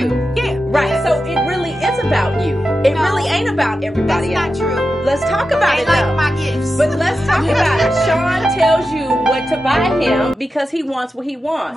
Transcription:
Already playing: nylon-string guitar D4
0.09 fretless electric bass C2, nylon-string guitar C3 B4
0.43 nylon-string guitar G4
0.74 nylon-string guitar G3, upright piano D5
0.91 upright piano E5
1.08 nylon-string guitar B4
1.36 nylon-string guitar E3, upright piano G5
1.71 nylon-string guitar F3
1.84 upright piano B4 G5
2.03 fretless electric bass G1, nylon-string guitar G3 A4
2.34 nylon-string guitar A4, upright piano F5
2.65 nylon-string guitar D4, upright piano E5
2.69 upright piano B4
2.99 nylon-string guitar A4
3.31 nylon-string guitar D4
3.95 fretless electric bass F1, nylon-string guitar F3 A3 E4 G4 A4
4.29 nylon-string guitar G4
4.60 nylon-string guitar A3, upright piano A4
4.77 upright piano C5
4.93 nylon-string guitar A4
5.22 nylon-string guitar E3, upright piano E5
5.54 upright piano D5
5.58 nylon-string guitar F3
5.87 fretless electric bass G1, nylon-string guitar G3 E4, upright piano E4 C5
6.20 nylon-string guitar E4
6.54 nylon-string guitar C4
6.85 nylon-string guitar E4
7.16 fretless electric bass G1, nylon-string guitar G3 G4
7.48 nylon-string guitar E4, upright piano D5
7.65 nylon-string guitar G4
7.79 fretless electric bass A1, nylon-string guitar A2, string section C3 A3 E4, upright piano C5 E5
7.96 upright piano E5
8.14 nylon-string guitar C4
8.45 upright piano G5
8.62 upright piano A5
9.10 nylon-string guitar C4 E4 B4, upright piano A5
9.26 upright piano G5
9.72 fretless electric bass A1, nylon-string guitar A2 C5, string section F3 F4, upright piano A4 F5
9.90 upright piano D5
10.06 nylon-string guitar C4, upright piano A4 C5

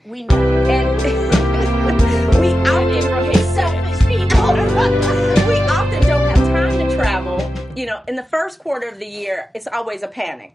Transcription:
0.29 fingered electric bass C2, grand piano C3 G3 C4 E4 G4, tonewheel organ E3 G3 C4, string section E4, alto saxophone B4, kick, closed hi-hat
0.33 tonewheel organ G4, string section G4 B4
0.65 alto saxophone C5, string section C5, closed hi-hat
0.93 alto saxophone G#4
0.99 alto saxophone A4, string section A4, closed hi-hat
1.29 fingered electric bass C2, grand piano C3 A#3 C4 D#4 G4, tonewheel organ E3 A#3 C4 G4, closed hi-hat
1.33 string section A#3 E4 G4, alto saxophone G4, snare
1.38 grand piano E4
1.65 closed hi-hat
1.99 fingered electric bass E1, string section A#4, alto saxophone A#4, kick, closed hi-hat
2.28 grand piano A3 C4
2.32 fingered electric bass F1, tonewheel organ F3 A3 C4 A4, grand piano F4 A4, string section F4 A4 C5, alto saxophone C5, kick, closed hi-hat
2.67 snare, closed hi-hat
3.01 closed hi-hat
3.33 fingered electric bass F1, snare, closed hi-hat
3.67 closed hi-hat
4.00 fingered electric bass F#1, kick, closed hi-hat
4.30 grand piano G2 B2 D4, tonewheel organ D4, alto saxophone G#4
4.34 fingered electric bass G1, tonewheel organ B2 F3 G4, string section D4 F4 A4, grand piano F4 F#4, alto saxophone A4, kick, closed hi-hat
4.44 grand piano G4
4.68 string section D4 F4 B4, alto saxophone B4, closed hi-hat
5.02 closed hi-hat
5.36 fingered electric bass G1, string section D5, alto saxophone D5, snare, closed hi-hat
5.69 string section C5, alto saxophone C5, closed hi-hat
6.02 fingered electric bass B1, string section D5, alto saxophone D5, kick, closed hi-hat
6.30 grand piano G3, alto saxophone D5
6.35 fingered electric bass C2, grand piano C3 C4 D4, tonewheel organ E3 G3 C4 G4, alto saxophone C5, string section C5, kick, closed hi-hat
6.40 string section E4 G4, grand piano G4
6.44 grand piano E4
6.70 snare, closed hi-hat
7.03 kick, closed hi-hat
7.37 fingered electric bass C2, snare
7.55 snare
7.70 high tom
7.87 mid tom
8.04 fingered electric bass B1, mid tom
8.21 floor tom

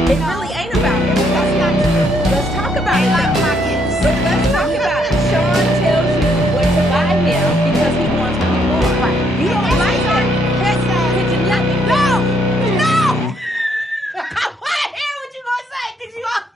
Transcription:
0.07 kick, open hi-hat
0.74 fingered electric bass B0, distorted electric guitar B1 F#2 B2, lead electric guitar B4, kick, open hi-hat
1.16 lead electric guitar D5, snare, open hi-hat
1.83 fingered electric bass A1, distorted electric guitar A2 E3, kick, open hi-hat
2.04 fingered electric bass B0, distorted electric guitar B1 F#2
2.24 fingered electric bass B0, distorted electric guitar B1 F#2, lead electric guitar F#5, kick, open hi-hat
2.93 fingered electric bass B1, distorted electric guitar B2 F#3, open hi-hat
3.13 fingered electric bass B0, distorted electric guitar B1 F#2
3.33 fingered electric bass B0, distorted electric guitar B1 F#2, lead electric guitar E5, snare, open hi-hat
4.01 fingered electric bass B0, distorted electric guitar B1 F#2 B2, kick, open hi-hat
4.24 snare
4.44 lead electric guitar D5, kick, open hi-hat
5.11 fingered electric bass B0, distorted electric guitar B1 F#2 B2, lead electric guitar D5, kick, open hi-hat
5.54 snare, open hi-hat
6.21 fingered electric bass A1, distorted electric guitar A2 E3, kick, open hi-hat
6.41 fingered electric bass B0, distorted electric guitar B1 F#2
6.61 fingered electric bass F1, distorted electric guitar F2 C3 F3, kick, open hi-hat
7.30 fingered electric bass F#1, distorted electric guitar F#2 C#3, open hi-hat
7.50 fingered electric bass A1, distorted electric guitar A2 E3
7.72 fingered electric bass E1, distorted electric guitar E2 B2, snare
8.06 fingered electric bass D1, distorted electric guitar D2 A2
8.40 fingered electric bass B1, distorted electric guitar B2 F#3 B3, mid tom
8.62 floor tom
8.80 fingered electric bass B0, distorted electric guitar B1 F#2, lead electric guitar B4, kick, snare
8.84 distorted electric guitar B2
9.69 fingered electric bass B0, distorted electric guitar B1 F#2 B2, lead electric guitar B4, kick, crash

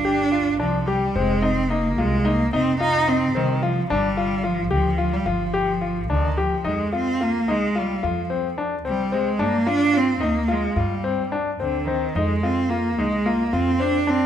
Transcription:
Already playing: upright bass G1, cello D4
0.05 grand piano G4
0.32 grand piano F4
0.60 upright bass C2, cello F3, grand piano D4
0.86 cello G3, grand piano G4
1.15 upright bass F1, cello G#3, grand piano C4
1.41 cello C4, grand piano D#4
1.70 cello A#3, grand piano D#4
1.98 upright bass C2, cello G#3, grand piano F4
2.25 cello A#3, grand piano D#4
2.53 upright bass F1, cello C4, grand piano D#4
2.80 cello D#4, grand piano F4
3.08 cello C4, grand piano D#4
3.35 upright bass C2, cello D#3, grand piano C4
3.62 cello F3, grand piano F4
3.90 upright bass G1, cello G3, grand piano D4
4.17 grand piano F4
4.44 cello F3, grand piano F4
4.71 upright bass D2, cello F3, grand piano G4
4.98 grand piano F4
5.13 cello G3
5.26 upright bass G1, cello F3, grand piano F4
5.54 grand piano G4
5.81 grand piano F4
6.09 upright bass D2, cello D#3, grand piano D4
6.37 cello F3, grand piano G4
6.64 upright bass F2, cello G#3, grand piano D#4
6.93 cello C4, grand piano F4
7.21 cello A#3, grand piano F4
7.48 upright bass C2, cello G#3, grand piano D#4
7.75 cello G3, grand piano F4
8.03 upright bass F2, cello F3, grand piano F4
8.30 grand piano C4
8.58 grand piano D4
8.85 upright bass C2, cello G3, grand piano C4
9.12 cello G#3, grand piano C4
9.39 upright bass G2, cello A#3, grand piano D4
9.66 cello D4, grand piano F4
9.93 cello C4, grand piano F4
10.20 upright bass D2, cello A#3, grand piano D#4
10.48 cello G#3, grand piano F4
10.76 upright bass G2, cello G3, grand piano F4
11.04 grand piano C4
11.32 grand piano D4
11.60 upright bass D2, cello D3, grand piano C4
11.85 cello D#3, grand piano C4
12.15 upright bass F2, cello G#3, grand piano D#4
12.43 cello C4, grand piano F4
12.69 cello A#3, grand piano F4
12.98 upright bass C2, cello G#3, grand piano D#4
13.26 cello A#3, grand piano F4
13.53 upright bass F2, cello C4, grand piano F4
13.80 grand piano C4, cello D4
14.07 cello C4, grand piano D4

